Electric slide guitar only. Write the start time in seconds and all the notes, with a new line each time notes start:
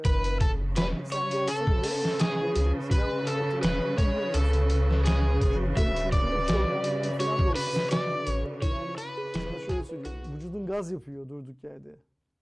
0.05 B4
0.41 A4
0.77 B4
1.12 C#5
1.48 A4
2.20 G#4
2.92 B4
3.27 A4
3.62 B4
3.97 C#5
4.34 A4
5.04 G#4
5.77 E5
6.12 D5
7.20 C#5
7.55 B4
7.92 D5
8.29 C#5
8.62 C#5
8.98 B4
9.69 G#4
10.05 F#4